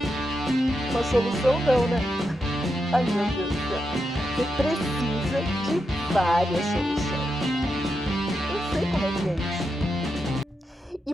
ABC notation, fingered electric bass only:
X:1
M:4/4
L:1/8
Q:1/4=138
K:Dm
V:1 name="Fingered electric bass" clef=bass
D,,2 C, D,,2 G,, D,,2 | F,, G,, z D,, F,,2 ^G,, D, | D,,2 C, D,,2 G,, D,,2 | F,, G,, z D,, F,,2 ^G,, D, |
D,,2 C, D,,2 G,, D,,2 | F,, G,, z F,, D,, F,, D,, C,, |]